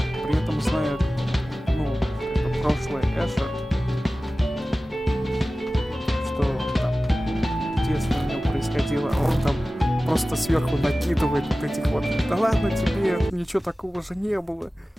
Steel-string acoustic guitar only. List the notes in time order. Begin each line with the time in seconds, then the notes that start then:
Already playing: G3
0.00 C#4 G4 A4
0.15 G3 C#4 G4 A4
0.31 A2 E3 G3 C#4 G4 A4
0.48 G3 C#4 G4 A4
0.66 G3 C#4 G4 A4
0.83 G3 C#4 G4 A4
0.99 A2 E3 G3 C#4 G4 A4
1.17 G3 C#4 G4 A4
1.34 G3 C#4 G4 A4
1.50 G3 C#4 G4 A4
1.66 A2 E3 G3 C#4 G4 A4
1.83 G3 C#4 G4 A4
2.00 G3 C#4 G4 A4
2.17 G3 C#4 G4 A4
2.34 A2 E3 G3 C#4 G4 A4
2.51 G3 C#4 G4 A4
2.67 G3 C#4 G4 A4
2.85 G3 C#4 G4 A4
3.01 A2 E3 G3 C#4 G4 A4
3.18 G3 C#4 G4 A4
3.35 G3 C#4 G4 A4
3.53 G3 C#4 G4 A4
3.71 A2 E3 G3 C#4 G4 A4
3.87 G3 C#4 G4 A4
4.05 G3 C#4 G4 A4
4.22 G3 C#4 G4 A4
4.38 D3 A3 C4 F#4 A4
4.56 C4 F#4 A4
4.71 A3 C4 F#4 A4
4.90 C4 F#4 A4
5.06 D3 A3 C4 F#4 A4
5.22 C4 F#4 A4
5.39 A3 C4 F#4 A4
5.57 C4 F#4 A4
5.73 D#3 A3 C4 F#4 A4
5.90 C4 F#4 A4
6.08 A3 C4 F#4 A4
6.25 C4 F#4 A4
6.42 D#3 A3 C4 F#4 A4
6.58 C4 F#4 A4
6.75 A3 C4 F#4 A4
6.92 C4 F#4 A4
7.09 A2 E3 G3 C#4 E4 A4
7.26 G3 C#4 E4 A4
7.42 G3 C#4 E4 A4
7.60 G3 C#4 E4 A4
7.76 A2 E3 G3 C#4 E4 A4
7.93 G3 C#4 E4 A4
8.11 G3 C#4 E4 A4
8.27 G3 C#4 E4 A4
8.44 A2 E3 G3 C#4 E4 A4
8.61 G3 C#4 E4 A4
8.77 G3 C#4 E4 A4
8.94 G3 C#4 E4 A4
9.11 A2 E3 G3 C#4 E4 A4
9.28 G3 C#4 E4 A4
9.45 G3 C#4 E4 A4
9.63 G3 C#4 E4 A4
9.80 E3 G#3 D4 E4 B4
9.98 D4 E4 B4
10.15 G#3 D4 E4 B4
10.32 D4 E4 B4
10.49 E3 G#3 D4 E4 B4
10.65 D4 E4 B4
10.82 G#3 D4 E4 B4
11.00 D4 E4 B4
11.17 D3 A3 C4 F#4 A4
11.34 C4 F#4 A4
11.51 A3 C4 F#4 A4
11.67 C4 F#4 A4
11.85 D3 A3 C4 F#4 A4
12.02 C4 F#4 A4
12.19 A3 C4 F#4 A4
12.36 C4 F#4 A4
12.52 A2 E3 G3 C#4 G4 A4
12.69 G3 C#4 G4 A4
12.85 G3 C#4 G4 A4
13.02 G3 C#4 G4 A4
13.20 A2 E3 G3 C#4 G4 A4